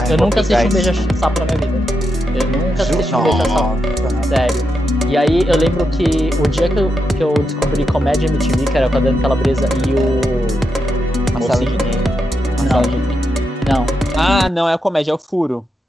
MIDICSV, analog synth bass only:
0, 0, Header, 1, 2, 480
1, 0, Start_track
1, 0, Key_signature, 2, "minor"
1, 0, Tempo, 521739
1, 1731, Time_signature, 4, 2, 24, 8
1, 13325, End_track
2, 0, Start_track
2, 0, Title_t, "Analog synth bass"
2, 0, Program_c, 0, 38
2, 0, Note_on_c, 0, 32, 94
2, 736, Note_off_c, 0, 32, 0
2, 772, Note_on_c, 0, 34, 97
2, 1252, Note_on_c, 0, 35, 83
2, 1266, Note_off_c, 0, 34, 0
2, 1696, Note_off_c, 0, 35, 0
2, 1732, Note_on_c, 0, 28, 99
2, 2776, Note_off_c, 0, 28, 0
2, 3052, Note_on_c, 0, 40, 98
2, 3166, Note_off_c, 0, 40, 0
2, 3172, Note_on_c, 0, 28, 89
2, 3412, Note_on_c, 0, 26, 103
2, 3426, Note_off_c, 0, 28, 0
2, 3607, Note_off_c, 0, 26, 0
2, 3652, Note_on_c, 0, 35, 99
2, 4696, Note_off_c, 0, 35, 0
2, 4851, Note_on_c, 0, 30, 86
2, 5296, Note_off_c, 0, 30, 0
2, 5332, Note_on_c, 0, 33, 101
2, 5527, Note_off_c, 0, 33, 0
2, 5571, Note_on_c, 0, 31, 97
2, 6616, Note_off_c, 0, 31, 0
2, 7012, Note_on_c, 0, 26, 88
2, 7207, Note_off_c, 0, 26, 0
2, 7251, Note_on_c, 0, 38, 94
2, 7447, Note_off_c, 0, 38, 0
2, 7492, Note_on_c, 0, 32, 98
2, 8416, Note_off_c, 0, 32, 0
2, 8452, Note_on_c, 0, 34, 104
2, 8932, Note_on_c, 0, 35, 87
2, 8945, Note_off_c, 0, 34, 0
2, 9376, Note_off_c, 0, 35, 0
2, 9412, Note_on_c, 0, 28, 95
2, 10456, Note_off_c, 0, 28, 0
2, 10611, Note_on_c, 0, 33, 86
2, 10852, Note_on_c, 0, 26, 104
2, 10866, Note_off_c, 0, 33, 0
2, 11296, Note_off_c, 0, 26, 0
2, 11332, Note_on_c, 0, 35, 101
2, 12376, Note_off_c, 0, 35, 0
2, 12531, Note_on_c, 0, 30, 88
2, 12976, Note_off_c, 0, 30, 0
2, 13011, Note_on_c, 0, 33, 103
2, 13207, Note_off_c, 0, 33, 0
2, 13251, Note_on_c, 0, 31, 99
2, 13325, Note_off_c, 0, 31, 0
2, 13325, End_track
0, 0, End_of_file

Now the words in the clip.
Ai, eu nunca assisti um beija-sapo na minha vida. Eu nunca assisti Ju... um beija-sapo. Sério. E aí eu lembro que o dia que eu, que eu descobri comédia MTV, que era com a Dani Calabresa e o Marcelo Giné. Marcelo Giné? Não. Ah, não, é a comédia, é o Furo.